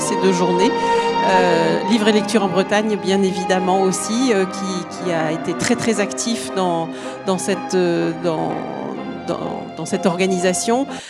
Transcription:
0.02 double bass section F1, cello section F2, violin section A#4 A#5
0.50 viola section G#3 C4
0.95 double bass section F1, cello section F2
1.45 viola section G#3 C4
1.92 double bass section F1, cello section F2, viola section G#3 D4, violin section G#4 G#5
2.43 viola section G#3 D4
2.91 double bass section G1, cello section G2, violin section G#4 G#5
3.42 viola section C4 D#4
3.91 double bass section G1, cello section G2, violin section G4 G5
4.42 viola section C4 D#4
4.90 double bass section G1, cello section C3, viola section B3 D4, violin section F5
5.42 cello section B2, viola section B3 D4
5.93 double bass section C2, cello section C3, viola section C4 D#4, violin section G4 C5 D#5
6.48 viola section C4 D#4, violin section G4 C5
7.00 double bass section C2, cello section C3, viola section C4 D#4, violin section G#5
7.04 violin section G4 C5
7.52 viola section C4 D#4, violin section G4 C5
7.99 double bass section C2, cello section C3, viola section C4 D#4, violin section G4 C5 G5
8.49 viola section C4 D#4, violin section G4 C5
8.96 double bass section F1, cello section F2, viola section C4, violin section G#4 C5 F5
9.18 violin section G5
9.41 violin section G#4 C5 F5
9.46 viola section C4
9.91 double bass section F1, cello section F2, viola section C4, violin section G#4 C5
10.40 viola section C4, violin section G#4 C5
10.87 double bass section F1, cello section F2, viola section C4, violin section G#4 C5 D#5

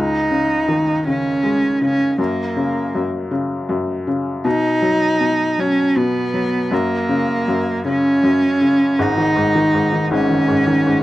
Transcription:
Already playing: felt piano C#2, cello D#4
0.31 felt piano C#3
0.68 felt piano D#3
1.07 felt piano C#3, cello C#4
1.44 felt piano G#3
1.82 felt piano C#3, cello C#4
2.18 felt piano F#2, cello A#3
2.56 felt piano C#3
2.95 felt piano F#2
3.31 felt piano C#3
3.69 felt piano F#2
4.07 felt piano C#3
4.45 felt piano B2, cello D#4
4.82 felt piano F#3
5.21 felt piano B2
5.58 felt piano F#3, cello C#4
5.96 felt piano B2, cello B3
6.34 felt piano F#3
6.71 felt piano F#2, cello A#3
7.09 felt piano C#3
7.48 felt piano F#2
7.85 felt piano C#3, cello C#4
8.23 felt piano F#2
8.61 felt piano C#3
8.99 felt piano G#1 G#2, cello D#4
9.17 felt piano D#3
9.36 felt piano G#2
9.55 felt piano D#3
9.74 felt piano G#2
9.93 felt piano D#3
10.11 felt piano G#1 G#2, cello C#4
10.30 felt piano D#3
10.48 felt piano G#2
10.67 felt piano D#3
10.86 felt piano G#2

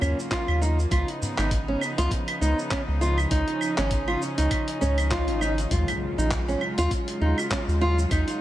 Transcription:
Already playing: string section C#3 F#3 A#3 F4
0.01 analog synth bass D#2, nylon-string guitar C#4, udu, claves, shaker
0.19 shaker
0.31 nylon-string guitar F4, kick, clap, closed hi-hat, shaker
0.48 analog synth bass D#2, claves
0.61 nylon-string guitar D#4, shaker
0.79 shaker
0.91 analog synth bass C#2, string section C#3 F3 B3 D#4, nylon-string guitar F4, kick, closed hi-hat, claves, shaker
1.08 closed hi-hat
1.22 udu, shaker
1.38 analog synth bass G#1, nylon-string guitar D#4, clap, claves, shaker
1.51 kick, closed hi-hat, shaker
1.68 nylon-string guitar C#4
1.81 claves, shaker
1.98 analog synth bass C#2, nylon-string guitar F4, closed hi-hat, shaker
2.11 kick, closed hi-hat, shaker
2.28 closed hi-hat, claves
2.41 analog synth bass C#2, nylon-string guitar D#4, shaker
2.59 shaker
2.71 nylon-string guitar C#4, kick, clap, closed hi-hat, claves, shaker
2.88 analog synth bass C#2
3.01 nylon-string guitar F4, shaker
3.18 claves, shaker
3.31 analog synth bass C#2, string section C#4, nylon-string guitar D#4, kick, closed hi-hat, shaker
3.48 closed hi-hat
3.61 claves, shaker
3.78 analog synth bass G#1, nylon-string guitar C#4, clap, closed hi-hat, shaker
3.91 kick, closed hi-hat, shaker
4.08 nylon-string guitar F4, claves
4.22 shaker
4.38 analog synth bass C#2, nylon-string guitar D#4, closed hi-hat, shaker
4.51 kick, closed hi-hat, swell, claves, shaker
4.68 closed hi-hat
4.81 analog synth bass C#2, nylon-string guitar C#4, udu, shaker
4.98 closed hi-hat, claves, shaker
5.11 nylon-string guitar F4, kick, clap, closed hi-hat, shaker
5.28 analog synth bass G#1, closed hi-hat
5.41 nylon-string guitar D#4, claves, shaker
5.58 closed hi-hat, shaker
5.71 analog synth bass D#2, string section C#3 F#3 G#3 F4, nylon-string guitar F4, kick, closed hi-hat, impact, shaker
5.88 closed hi-hat, claves, shaker
6.18 analog synth bass A#1, nylon-string guitar D#4, shaker
6.31 kick, clap, closed hi-hat, shaker
6.48 nylon-string guitar C#4, shaker
6.61 claves
6.78 analog synth bass D#2, nylon-string guitar F4, closed hi-hat, shaker
6.91 kick, closed hi-hat, shaker
7.08 closed hi-hat, shaker
7.21 analog synth bass D#2, nylon-string guitar D#4
7.38 claves, shaker
7.51 nylon-string guitar C#4, kick, clap, closed hi-hat, shaker
7.68 analog synth bass D#2, shaker
7.81 nylon-string guitar F4
7.99 shaker
8.11 analog synth bass D#2, nylon-string guitar D#4, kick, closed hi-hat, claves, shaker
8.28 closed hi-hat, shaker

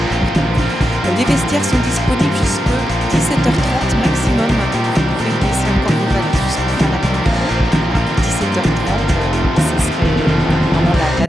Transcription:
Already playing: distorted electric guitar A#2 F3 A#3 C4 F4
0.11 fingered electric bass A#1, distorted electric guitar A#2 F3 A#3 C4 F4, closed hi-hat
0.23 kick
0.35 fingered electric bass A#1, distorted electric guitar A#2 F3 A#3 C4 F4, snare, closed hi-hat
0.58 distorted electric guitar A#2 F3 A#3 C4 F4, kick, closed hi-hat
0.69 closed hi-hat
0.81 fingered electric bass A#1, distorted electric guitar A#2 F3 A#3 C4 F4, kick, closed hi-hat
0.92 closed hi-hat
1.03 fingered electric bass G2, distorted electric guitar A#2 F3 A#3 C4 F4, closed hi-hat
1.16 closed hi-hat
1.25 fingered electric bass A#1, distorted electric guitar A#2 F3 A#3 C4 F4, snare, closed hi-hat
1.49 fingered electric bass G2, distorted electric guitar A#2 F3 A#3 C4 F4, closed hi-hat
1.62 closed hi-hat
1.72 fingered electric bass A#1, distorted electric guitar A#2 F3 A#3 C4 F4, kick, closed hi-hat
1.84 closed hi-hat
1.96 distorted electric guitar A#2 F3 A#3 C4 F4, closed hi-hat
2.08 kick
2.20 fingered electric bass G2, distorted electric guitar A#2 F3 A#3 C4 F4, snare, closed hi-hat
2.31 closed hi-hat
2.43 distorted electric guitar A#2 F3 A#3 C4 F4, kick, closed hi-hat
2.55 closed hi-hat
2.66 fingered electric bass A#1, distorted electric guitar A#2 F3 A#3 C4 F4, kick, closed hi-hat
2.79 closed hi-hat
2.88 fingered electric bass A#1, distorted electric guitar A#2 F3 A#3 C4 F4, closed hi-hat
3.01 closed hi-hat
3.12 fingered electric bass A#1, distorted electric guitar A#2 F3 A#3 C4 F4, snare, closed hi-hat
3.36 fingered electric bass B1, distorted electric guitar A#2 F3 A#3 C4 F4, snare
3.48 snare
3.58 fingered electric bass C2, distorted electric guitar C3 D#3 G3 C4 G4, kick, closed hi-hat, crash
3.81 fingered electric bass C2, distorted electric guitar C3 D#3 G3 C4 G4, closed hi-hat
3.93 kick
4.04 fingered electric bass C2, distorted electric guitar C3 D#3 G3 C4 G4, snare, closed hi-hat
4.27 distorted electric guitar C3 D#3 G3 C4 G4, kick, closed hi-hat
4.39 snare, closed hi-hat
4.49 fingered electric bass C2, distorted electric guitar C3 D#3 G3 C4 G4, kick, closed hi-hat
4.61 closed hi-hat
4.72 fingered electric bass A#2, distorted electric guitar C3 D#3 G3 C4 G4, closed hi-hat
4.84 closed hi-hat
4.95 fingered electric bass C2, distorted electric guitar C3 D#3 G3 C4 G4, snare, closed hi-hat
5.19 fingered electric bass A#2, distorted electric guitar C3 D#3 G3 C4 G4, closed hi-hat
5.30 snare, closed hi-hat
5.41 fingered electric bass C2, distorted electric guitar C3 D#3 G3 C4 G4, kick, closed hi-hat
5.53 closed hi-hat
5.65 distorted electric guitar C3 D#3 G3 C4 G4, closed hi-hat
5.76 kick
5.88 fingered electric bass A#2, distorted electric guitar C3 D#3 G3 C4 G4, snare, closed hi-hat
5.99 closed hi-hat
6.10 distorted electric guitar C3 D#3 G3 C4 G4, kick, closed hi-hat
6.22 snare, closed hi-hat
6.33 fingered electric bass C2, distorted electric guitar C3 D#3 G3 C4 G4, kick, closed hi-hat
6.45 closed hi-hat
6.56 fingered electric bass C2, distorted electric guitar C3 D#3 G3 C4 G4, closed hi-hat
6.68 closed hi-hat
6.79 fingered electric bass C2, distorted electric guitar C3 D#3 G3 C4 G4, snare, closed hi-hat
7.02 fingered electric bass C2, distorted electric guitar C3 D#3 G3 C4 G4, closed hi-hat
7.14 closed hi-hat
7.25 fingered electric bass A#1, distorted electric guitar A#2 F3 A#3 C4 F4, kick, crash
7.48 fingered electric bass A#1, distorted electric guitar A#2 F3 A#3 C4 F4, closed hi-hat
7.61 kick
7.71 fingered electric bass A#1, distorted electric guitar A#2 F3 A#3 C4 F4, snare, closed hi-hat
7.94 distorted electric guitar A#2 F3 A#3 C4 F4, kick, closed hi-hat
8.07 snare, closed hi-hat
8.17 fingered electric bass A#1, distorted electric guitar A#2 F3 A#3 C4 F4, kick, closed hi-hat
8.30 closed hi-hat
8.41 fingered electric bass G2, distorted electric guitar A#2 F3 A#3 C4 F4, closed hi-hat
8.52 closed hi-hat
8.63 fingered electric bass A#1, distorted electric guitar A#2 F3 A#3 C4 F4, snare, closed hi-hat
8.86 fingered electric bass G1, distorted electric guitar A#2 F3 A#3 C4 F4, closed hi-hat
8.98 snare, closed hi-hat
9.09 fingered electric bass F1, distorted electric guitar F2 C3 F3 A3 C4 F4, kick, closed hi-hat
9.21 closed hi-hat
9.32 distorted electric guitar F2 C3 F3 A3 C4 F4, closed hi-hat
9.45 kick
9.56 fingered electric bass D#2, distorted electric guitar F2 C3 F3 A3 C4 F4, snare, closed hi-hat
9.68 closed hi-hat
9.79 distorted electric guitar F2 C3 F3 A3 C4 F4, kick, closed hi-hat
9.92 closed hi-hat
10.02 fingered electric bass F1, distorted electric guitar F2 C3 F3 A3 C4 F4, kick, snare
10.16 snare
10.26 fingered electric bass F1, distorted electric guitar F2 C3 F3 A3 C4 F4, snare
10.38 snare
10.48 fingered electric bass F1, distorted electric guitar F2 C3 F3 A3 C4 F4, snare
10.61 snare
10.71 fingered electric bass F1, distorted electric guitar F2 C3 F3 A3 C4 F4, snare
10.84 snare
10.94 fingered electric bass C2, distorted electric guitar C3 G3 C4, kick, crash
11.17 fingered electric bass C2, distorted electric guitar C3 G3, ride

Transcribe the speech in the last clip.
libres. Euh, les vestiaires sont disponibles jusque 17h30 maximum, donc vous pouvez y laisser encore vos valises jusqu'en fin d'après-midi. Voilà, 17h30, euh, ça serait voilà, vraiment la,